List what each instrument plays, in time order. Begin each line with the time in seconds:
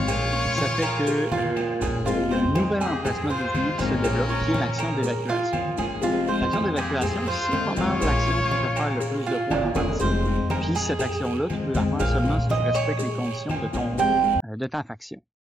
Already playing: trumpet F4, muted trumpet C#5, cuban tres F5
0.07 upright bass A#1, nylon-string guitar F3 A#3 C#4 F4, cowbell, high conga, low agogo, long guiro, claves, maracas
0.32 nylon-string guitar A#3 C#4 F4, cuban tres C#5, high conga, maracas
0.45 upright bass A#2
0.56 nylon-string guitar F3 A#3 C#4 F4, cowbell, high conga, low agogo, short guiro, maracas
0.82 cuban tres A#4, cowbell, high conga, low agogo, short guiro, claves, maracas
1.06 muted nylon-string guitar stroke, cowbell, high conga, long guiro, maracas
1.32 cuban tres F4, high conga, low agogo, maracas
1.56 nylon-string guitar F3 A#3 C#4 F4, cowbell, low agogo, short guiro, claves, maracas
1.81 upright bass A#1, nylon-string guitar A#3 C#4 F4, cuban tres G#4, cowbell, low conga, low agogo, short guiro, maracas
2.05 upright bass F1, nylon-string guitar C3 F3 G#3 C4 F4, cuban tres F4, cowbell, high conga, long guiro, maracas
2.30 nylon-string guitar F3 G#3 C4 F4, cuban tres C5, high conga, maracas
2.44 upright bass F2
2.54 nylon-string guitar F3 G#3 C4 F4, cowbell, high conga, low agogo, short guiro, claves, maracas
2.80 trumpet A#3, muted trumpet G4, cuban tres G#4, cowbell, high conga, low agogo, short guiro, maracas
3.04 trumpet C4, muted trumpet G#4, muted nylon-string guitar stroke, cowbell, high conga, low conga, low agogo, long guiro, claves, maracas
3.29 trumpet F4, cuban tres C5, muted trumpet C5, cowbell, high conga, maracas
3.54 nylon-string guitar F3 G#3 C4 F4, cowbell, high conga, low agogo, short guiro, maracas
3.79 upright bass G#1, nylon-string guitar F3 G#3 C4 F4, trumpet C#4, muted trumpet A#4, cuban tres F5, cowbell, high conga, low agogo, short guiro, maracas
4.03 upright bass A#1, nylon-string guitar F3 A#3 C#4 F4, cowbell, high conga, low agogo, long guiro, claves, maracas
4.29 nylon-string guitar A#3 C#4 F4, cuban tres C#5, high conga, maracas
4.41 upright bass A#2
4.54 nylon-string guitar F3 A#3 C#4 F4, cowbell, high conga, low agogo, short guiro, maracas
4.78 cuban tres A#4, cowbell, high conga, low agogo, short guiro, claves, maracas
5.03 muted nylon-string guitar stroke, cowbell, high conga, long guiro, maracas
5.28 cuban tres F4, high conga, low agogo, maracas
5.52 nylon-string guitar F3 A#3 C#4 F4, cowbell, high conga, low agogo, short guiro, claves, maracas
5.77 upright bass G1, nylon-string guitar A#3 C#4 F4, cuban tres G#4, cowbell, high conga, low agogo, short guiro, maracas
6.02 upright bass F1, nylon-string guitar C3 F3 G#3 C4 F4, cuban tres F4, cowbell, high conga, long guiro, maracas
6.26 nylon-string guitar F3 G#3 C4 F4, cuban tres C5, high conga, maracas
6.40 upright bass F2
6.52 nylon-string guitar F3 G#3 C4 F4, cowbell, high conga, low agogo, short guiro, claves, maracas
6.76 trumpet A#3, muted trumpet G4, cuban tres G#4, cowbell, high conga, low agogo, short guiro, maracas
7.01 trumpet C4, muted trumpet G#4, muted nylon-string guitar stroke, cowbell, high conga, low conga, low agogo, long guiro, claves, maracas
7.26 trumpet F4, cuban tres C5, muted trumpet C5, cowbell, high conga, maracas
7.51 nylon-string guitar F3 G#3 C4 F4, cowbell, high conga, low timbale, low agogo, short guiro, maracas
7.76 upright bass F1, nylon-string guitar F3 G#3 C4 F4, trumpet F4, muted trumpet C#5, cuban tres F5, cowbell, high conga, low agogo, short guiro, maracas
8.01 upright bass A#1, nylon-string guitar F3 A#3 C#4 F4, cowbell, high conga, low agogo, long guiro, claves, maracas
8.27 nylon-string guitar A#3 C#4 F4, cuban tres C#5, maracas
8.39 upright bass A#2
8.51 nylon-string guitar F3 A#3 C#4 F4, cowbell, high conga, low agogo, short guiro, maracas
8.76 cuban tres A#4, cowbell, high conga, low agogo, short guiro, claves, maracas
9.00 muted nylon-string guitar stroke, cowbell, high conga, long guiro, maracas
9.26 cuban tres F4, high conga, low agogo, maracas
9.50 upright bass G1, nylon-string guitar F3 A#3 C#4 F4, cowbell, high conga, high timbale, low agogo, short guiro, claves, maracas
9.75 upright bass F1, nylon-string guitar A#3 C#4 F4, cuban tres G#4, cowbell, high bongo, high conga, low timbale, low agogo, short guiro, maracas
9.99 upright bass F1, nylon-string guitar C3 F3 G#3 C4 F4, cuban tres C5, cowbell, high conga, long guiro, maracas
10.25 nylon-string guitar F3 G#3 C4 F4, high conga, maracas
10.38 upright bass F2
10.50 nylon-string guitar F3 G#3 C4 F4, cuban tres A#4, cowbell, high conga, low agogo, short guiro, claves, maracas
10.75 cuban tres G#4, cowbell, high conga, low agogo, short guiro, maracas
10.99 muted nylon-string guitar stroke, cowbell, high conga, low conga, low agogo, long guiro, claves, maracas
11.25 cowbell, high conga, maracas
11.49 nylon-string guitar F3 G#3 C4 F4, cowbell, high conga, low agogo, short guiro, maracas
11.74 upright bass F2, nylon-string guitar F3 G#3 C4 F4, cowbell, high conga, low agogo, short guiro, maracas
11.99 upright bass A#1, nylon-string guitar F3 A#3 C#4 F4, cuban tres F5, cowbell, high conga, low agogo, long guiro, claves, maracas
12.24 nylon-string guitar A#3 C#4 F4, high conga, maracas
12.37 upright bass A#2
12.49 nylon-string guitar F3 A#3 C#4 F4, cuban tres D#5, cowbell, high conga, low agogo, short guiro, maracas
12.74 cuban tres C#5, cowbell, high conga, low agogo, short guiro, claves, maracas
12.99 muted nylon-string guitar stroke, cowbell, high conga, long guiro, maracas
13.24 high conga, low agogo, maracas
13.48 nylon-string guitar F3 A#3 C#4 F4, cowbell, high conga, low agogo, short guiro, claves, maracas
13.73 upright bass A#1, nylon-string guitar A#3 C#4 F4, cowbell, low agogo, short guiro, maracas
13.97 upright bass F1, nylon-string guitar C3 F3 G#3 C4 F4, cuban tres G5, cowbell, high conga, long guiro, maracas
14.23 nylon-string guitar F3 G#3 C4 F4, high conga, maracas
14.35 upright bass F2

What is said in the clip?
ça fait que euh, il y a un nouvel emplacement d'ouvrier qui se débloque, qui est l'action d'évacuation. L'action d'évacuation, c'est pas mal l'action qui te fait faire le plus de points dans la partie, puis cette action-là, tu peux la faire seulement si tu respectes les conditions de ton euh, de ta faction.